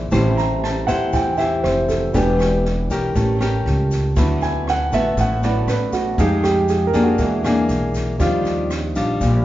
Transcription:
Already playing: D3 G#3 C4 C5 E5
0.11 A1 E3 G3 A3 C4 E4 G4 C5, kick, cross-stick, snare, shaker
0.37 A#5, snare, shaker
0.64 A5, cross-stick, snare
0.87 E2 E4 G4 C5 F#5, kick, snare, shaker
1.13 E2 E3 G5, kick, snare, shaker
1.37 E4 G4 C5 E5, snare, shaker
1.63 F1 C5, cross-stick, snare
1.88 A4, kick, snare, shaker
2.13 E1 E3 G3 B3 D4 F#4 G4, kick, snare, shaker
2.39 cross-stick, snare, shaker
2.65 snare
2.90 B1 C#4 G4 A#4, kick, snare, shaker
3.15 A1 G3 A3 C#4, kick, snare, shaker
3.40 C#4 G4 A#4, cross-stick, snare, shaker
3.66 C#2, snare
3.91 kick, snare, shaker
4.16 D2 D3 F#3 A3 B3 E4 F#4, kick, cross-stick, snare, shaker
4.41 G#5, snare, shaker
4.67 F#5, cross-stick, snare
4.92 A1 A3 B3 F#4 E5, kick, snare, shaker
5.17 A1 A2 F#5, kick, snare, shaker
5.43 F#3 A3 B3 E4 F#4 D5, snare, shaker
5.68 A1 B4, cross-stick, snare, shaker
5.93 F#4, kick, snare, shaker
6.18 F2 F3 G#3 D#4 G4 G#4, kick, snare, shaker
6.43 G4, cross-stick, snare, shaker
6.68 G#4, snare, shaker
6.87 A#4
6.93 F2 A#3 D4 G#4, kick, snare, shaker
7.03 F#4
7.18 E2 E3 G#3 A#3 D4, kick, snare, shaker
7.44 A#3 D4 G#4, cross-stick, snare, shaker
7.69 B1, snare, shaker
7.94 kick, snare, shaker
8.19 D#2 D#3 F3 G3 D4 F4, kick, cross-stick, snare, shaker
8.45 snare, shaker
8.70 cross-stick, snare, shaker
8.95 A#1 G3 D4 F4, kick, snare, shaker
9.21 A#1 A#2, kick, snare, shaker

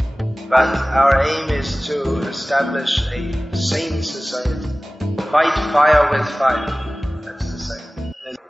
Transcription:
0.00 kick, closed hi-hat
0.19 A2 G3 A3 D4 E4
0.37 closed hi-hat
0.56 C2 G3 A3 D4 E4, closed hi-hat
0.74 C2, snare, closed hi-hat
0.93 G3 A3 D4 E4
1.11 E2, kick, closed hi-hat
1.30 closed hi-hat
1.48 G1 F3 A3 B3 E4, kick, closed hi-hat
1.67 G1, closed hi-hat
1.85 closed hi-hat
2.04 D2 F3 A3 B3 E4, closed hi-hat
2.22 snare, closed hi-hat
2.59 F3 A3 B3 E4, closed hi-hat
2.79 closed hi-hat
2.97 G1, kick, closed hi-hat
3.15 F3 A3 B3 E4
3.33 kick, closed hi-hat
3.52 G2 F3 A3 B3 E4, closed hi-hat
3.71 snare, closed hi-hat
3.89 E2 G3 A3 D4 E4
4.09 closed hi-hat
4.27 closed hi-hat
4.45 C2 G3 A3 D4 E4, kick, closed hi-hat
4.64 C2, closed hi-hat
4.83 closed hi-hat
5.00 G2 G3 A3 D4 E4, closed hi-hat
5.19 snare, closed hi-hat
5.55 G3 A3 D4 E4, kick, closed hi-hat
5.75 closed hi-hat
5.93 kick, closed hi-hat
6.11 A2 G3 A3 D4 E4
6.30 closed hi-hat
6.48 C2 G3 A3 D4 E4, closed hi-hat
6.67 C2, snare, closed hi-hat
6.85 G3 A3 D4 E4
7.03 E2, kick, closed hi-hat
7.23 closed hi-hat
7.40 G1 F3 A3 B3 E4, kick, closed hi-hat
7.60 G1, closed hi-hat
7.79 closed hi-hat
7.96 D2 F3 A3 B3 E4, closed hi-hat

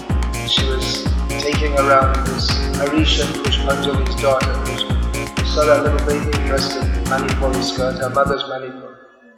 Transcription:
0.01 A#3
0.09 A#1 G#3 C#4 F4 G#4 C5, kick, maracas, shaker
0.23 finger snap, maracas
0.33 A#2, open hi-hat, maracas, shaker
0.46 C#4 F4, muted slap bass stroke, closed hi-hat, maracas, shaker
0.57 A#1 G#3 C#4 F4 G#4 C5, kick, clap, shaker
0.71 closed hi-hat, maracas, shaker
0.81 A#2, open hi-hat, maracas, shaker
0.95 finger snap, closed hi-hat, maracas, shaker
1.06 A#1, kick, maracas, shaker
1.18 C#4 F4, closed hi-hat, maracas
1.29 A#2 G#3 C#4 F4 G#4 C#5, open hi-hat, maracas, shaker
1.42 C#4 F4, finger snap, muted slap bass stroke, closed hi-hat, maracas, shaker
1.53 A#1 G#3 C#4 F4 G#4 C5, kick, clap, shaker
1.66 closed hi-hat, maracas
1.77 A#2 G#3 C#4 F4, open hi-hat, shaker, maracas
1.90 C#4 F4 G#4 C#5, closed hi-hat, maracas, shaker
2.01 D#2 D#3 A#3 C#4 F#4, kick, maracas, shaker
2.15 finger snap, open hi-hat, maracas
2.26 A#1, open hi-hat, maracas, shaker
2.38 A#3 C#4 F#4, muted slap bass stroke, kick, closed hi-hat, shaker, maracas
2.49 D#2 D#3 A#3 C#4 F#4 G#4 F5, kick, clap, maracas, shaker
2.63 closed hi-hat, maracas, shaker
2.74 A#1, open hi-hat, shaker, maracas
2.86 F4, finger snap, closed hi-hat, maracas, shaker
2.97 D#2, kick, shaker, maracas
3.10 A#3 C#4 F4 F#4 A#4, closed hi-hat, maracas
3.21 A#1 D#3 A#3 C#4 F#4, open hi-hat, maracas, shaker
3.34 A#3 C#4 F4 F#4 G#4, finger snap, muted slap bass stroke, closed hi-hat, maracas, shaker
3.45 D#2 D#3 A#3 C#4 F#4 G#4, kick, clap, maracas, shaker
3.58 C#4 F#4 A#4 F5, closed hi-hat, maracas
3.69 A#1 D#3 A#3 C#4 F#4, open hi-hat, maracas, shaker
3.82 A#3 C#4 F#4, closed hi-hat, maracas, shaker
3.93 A#1 G#3 C#4 F4, kick, maracas, shaker
4.06 finger snap, maracas
4.18 A#2, open hi-hat, maracas, shaker
4.30 C#4 F4, muted slap bass stroke, closed hi-hat, maracas, shaker
4.41 A#1 G#3 C#4 F4 G#4 C5, kick, clap, maracas, shaker
4.54 closed hi-hat, shaker, maracas
4.65 A#2, open hi-hat, maracas, shaker
4.78 finger snap, closed hi-hat, maracas, shaker
4.90 A#1, kick, maracas, shaker
5.02 C#4 F4, closed hi-hat, maracas
5.13 A#2 G#3 C#4 F4 G#4 C#5, open hi-hat, maracas, shaker
5.27 finger snap, muted slap bass stroke, closed hi-hat, maracas, shaker
5.37 A#1 G#3 C#4 F4 G#4 C5, kick, clap, maracas, shaker
5.50 closed hi-hat, maracas
5.61 A#2 G#3 C#4 F4, open hi-hat, maracas, shaker
5.74 C#4 F4 G#4 C#5, closed hi-hat, maracas, shaker
5.85 D#2 A#3 C#4 F4 F#4 A#4, kick, maracas, shaker
5.98 finger snap, open hi-hat, maracas, shaker
6.09 A#1, open hi-hat, maracas, shaker
6.22 C#4 F#4, muted slap bass stroke, kick, closed hi-hat, maracas, shaker
6.33 D#2 A#3 C#4 F#4 G#4 F5, kick, clap, maracas, shaker
6.47 closed hi-hat, maracas, shaker
6.57 A#1, open hi-hat, maracas, shaker
6.70 F4, finger snap, closed hi-hat, maracas, shaker
6.81 D#2, kick, maracas, shaker
6.94 C#4 F4 F#4 A#4, closed hi-hat, maracas
7.05 A#1 A#3 C#4 F#4, open hi-hat, maracas, shaker
7.18 C#4 F4 F#4 G#4, finger snap, closed hi-hat, maracas, shaker
7.29 D#2 A#3 C#4 F#4, kick, clap, maracas, shaker
7.42 C#4 F#4 A#4 F5, closed hi-hat, maracas, shaker
7.53 A#1 A#3 C#4 F#4, open hi-hat, maracas, shaker
7.65 C#4 F#4, closed hi-hat, maracas, shaker
7.77 A#1 F3 G#3 C#4 G#4, shaker
7.81 F4
7.90 closed hi-hat
8.01 A#2, shaker
8.14 muted slap bass stroke, closed hi-hat, shaker
8.25 A#1 C#4 F4 G#4 C5, shaker

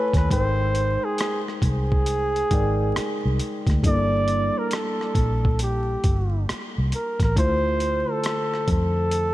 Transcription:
Already playing: A3 E4 B4 C#5 G#5
0.14 D#2 B4, kick, cross-stick, closed hi-hat
0.30 G#1 G#3 D#4 A#4 C5 G5, kick, closed hi-hat
0.35 C5
0.75 closed hi-hat
1.04 G#4
1.18 cross-stick, closed hi-hat
1.48 cross-stick
1.62 C2 G#4, kick, closed hi-hat
1.92 kick
2.06 closed hi-hat
2.36 closed hi-hat
2.51 G#1 G#3 D#4 A#4 D5 G5, kick, closed hi-hat
2.96 muted fingered electric bass stroke, cross-stick, closed hi-hat
3.25 C2
3.40 closed hi-hat
3.67 D2, kick, cross-stick, closed hi-hat
3.83 G1 G3 D4 E4 A4, kick, closed hi-hat
3.88 A#3 D5
4.28 closed hi-hat
4.58 A#4
4.71 cross-stick, closed hi-hat
4.75 A4
5.01 cross-stick
5.15 A#1, kick, closed hi-hat
5.45 kick
5.59 G4, closed hi-hat
6.04 G1, kick, closed hi-hat
6.49 muted fingered electric bass stroke, cross-stick, closed hi-hat
6.78 C2
6.92 A#4, closed hi-hat
7.20 A1 A#4, kick, cross-stick, closed hi-hat
7.36 D2 D3 A3 E4 C5, kick, closed hi-hat
7.40 F4 C5
7.80 closed hi-hat
8.11 A4
8.24 cross-stick, closed hi-hat
8.54 cross-stick
8.68 F2, kick, closed hi-hat
8.72 A4
9.12 closed hi-hat

